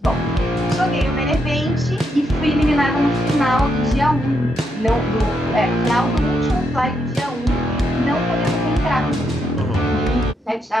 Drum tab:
CC |x---x---x---x---|x---x---x---x---|x---x---x---x---|x---x-----------|
SD |---oo-------o---|---oo-------o---|----o-------o---|----o---oo------|
T1 |----------------|----------------|----------------|-----------o----|
T2 |----------------|----------------|----------------|------------o---|
FT |----------------|----------------|----------------|--------------oo|
BD |o-o---o-o-----o-|o-----o-o-----o-|o-----o-o-----o-|o-----o---------|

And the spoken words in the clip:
Bom, uhum. Joguei o Menevent e fui eliminada no final do dia 1. Não, do, é, no final do último fly do dia 1, não podendo reentrar. Uhum. Que